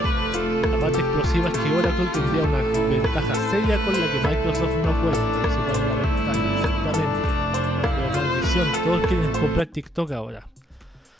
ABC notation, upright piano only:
X:1
M:4/4
L:1/8
Q:1/4=100
K:Am
V:1 name="Upright piano"
A, F A, A A, A, A F | A, E A, A A, c e E | A, A A, c A, E A, A | A, c f F A, A A, c |]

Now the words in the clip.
La parte explosiva es que Oracle tendría una ventaja seria con la que Microsoft no cuenta. No sé cuál es la ventaja exactamente. Pero maldición, todos quieren comprar TikTok ahora.